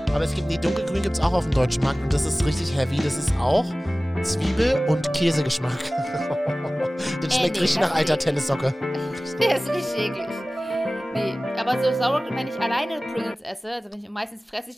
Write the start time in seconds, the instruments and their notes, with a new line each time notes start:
0.07 fingered electric bass D2, clean electric guitar D3 A3 C4 F4, synth keys D5, kick, closed hi-hat
0.36 closed hi-hat
0.50 clean electric guitar A3 C4 F4
0.65 clean electric guitar D3 A3 C4 F4, synth keys C5, snare, closed hi-hat
0.94 fingered electric bass D2, clean electric guitar D3 A3 C4 F4, closed hi-hat
1.23 fingered electric bass A1, synth keys A4, kick, closed hi-hat
1.38 clean electric guitar A3 C4 F4
1.52 fingered electric bass A#1, clean electric guitar D3 A3 C4 F4, synth keys F4, kick, closed hi-hat
1.68 clean electric guitar A3 C4 F4
1.81 fingered electric bass C2, clean electric guitar D3 A3 C4 F4, synth keys G4, snare, closed hi-hat
2.10 fingered electric bass E2, clean electric guitar D3 A3 C4 F4, kick, closed hi-hat
2.40 fingered electric bass F2, clean electric guitar F3 G3 C4 A4, synth keys F4, kick, closed hi-hat
2.55 snare
2.69 closed hi-hat
2.83 clean electric guitar C4 E4 A4
2.97 clean electric guitar F3 G3 C4 E4 A4, snare, closed hi-hat
3.27 fingered electric bass F2, clean electric guitar G3 C4 E4 A4, kick, closed hi-hat
3.57 fingered electric bass F3
3.71 clean electric guitar C4 E4 A4
3.85 fingered electric bass F2, clean electric guitar G3 C4 E4 A4
4.00 clean electric guitar C4 E4 A4
4.15 clean electric guitar F3 G3 C4 E4 A4, synth keys A4
4.30 fingered electric bass G2
4.44 fingered electric bass C#2, clean electric guitar G3 C4 E4 A4, snare
4.59 snare
4.73 clean electric guitar D3 F3 C4 D4 A4, synth keys C5
5.04 synth keys D5
5.18 clean electric guitar C4 D4 A4
5.32 clean electric guitar D3 F3 C4 D4 A4
5.46 clean electric guitar C4 D4 A4
5.60 clean electric guitar F3 C4 D4 A4
5.75 clean electric guitar C4 D4 A4
5.91 synth keys F5
6.04 clean electric guitar C4 D4 A4
6.18 clean electric guitar F3 C4 D4 A4, synth keys D5
6.32 clean electric guitar C4 D4 A4
6.47 clean electric guitar D3 F3 C4 D4 A4, synth keys D5
6.76 clean electric guitar F3 C4 D4 A4, synth keys C5
7.06 clean electric guitar D3 F3 C4 D4 A4, synth keys C5
7.49 clean electric guitar C4 D4 A4
7.63 clean electric guitar D3 F3 C4 D4 A4
7.78 clean electric guitar C4 D4 A4
7.93 clean electric guitar F3 C4 D4 A4
8.08 clean electric guitar C4 D4 A4
8.36 clean electric guitar C4 D4 A4
8.52 clean electric guitar F3 C4 D4 A4
8.66 clean electric guitar C4 D4 A4
8.81 clean electric guitar D3 F3 C4 D4 A4, synth keys A4
9.10 clean electric guitar F3 C4 D4 A4
9.39 clean electric guitar C3 G3 A#3 E4 A#4, synth keys C5
9.68 synth keys D5
9.82 clean electric guitar E4 A#4
9.86 clean electric guitar A#3
9.97 clean electric guitar C3 G3 A#3 E4 A#4
10.12 clean electric guitar A#3 E4 A#4
10.19 synth keys E5
10.27 clean electric guitar G3 A#3 E4 A#4, synth keys D5
10.37 clean electric guitar A#4, synth keys C5
10.43 clean electric guitar A#3 E4
10.47 synth keys D5
10.57 synth keys E5
10.70 clean electric guitar A#3 E4 A#4
10.85 clean electric guitar G3 A#3 E4 A#4, synth keys C5
11.00 clean electric guitar A#3 E4 A#4
11.15 clean electric guitar C3 G3 A#3 E4 A#4, synth keys E5
11.43 clean electric guitar G3 A#3 E4, synth keys D5
11.47 clean electric guitar A#4
11.72 clean electric guitar C3 G3 A#3 E4 A#4, synth keys C5
12.15 clean electric guitar A#3 E4 A#4
12.30 clean electric guitar C3 G3 A#3 E4 A#4
12.44 clean electric guitar A#3 E4 A#4
12.58 clean electric guitar G3 A#3 E4 A#4
12.73 clean electric guitar A#3 E4 A#4
13.02 clean electric guitar A#3 E4 A#4
13.16 clean electric guitar G3 A#3 E4 A#4
13.31 clean electric guitar A#4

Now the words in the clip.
Aber es gibt, die dunkelgrün gibt's auch auf dem deutschen Markt und das ist richtig heavy. Das ist auch Zwiebel und Käsegeschmack. das Äh, schmeckt nee, richtig das nach alter eklig. Tennissocke. Der ist richtig eklig. Nee, aber so sauer, wenn ich alleine Pringles esse, also wenn ich, meistens fresse ich